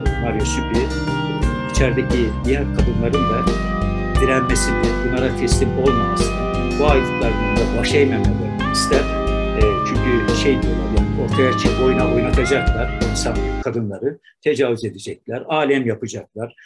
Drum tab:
RD |--------|xxxxxxxx|xxxxxxxx|xxxxxxxx|
HH |xxxxxxxx|--------|--------|--------|
TB |--------|--x---x-|--x---x-|--x---x-|
SD |--o---o-|--o---o-|--o---o-|--o---o-|
BD |o---oo--|o---o---|o---o---|o---o---|

RD |xxxxxxxx|
HH |--------|
TB |--x---x-|
SD |--o---o-|
BD |o---oo--|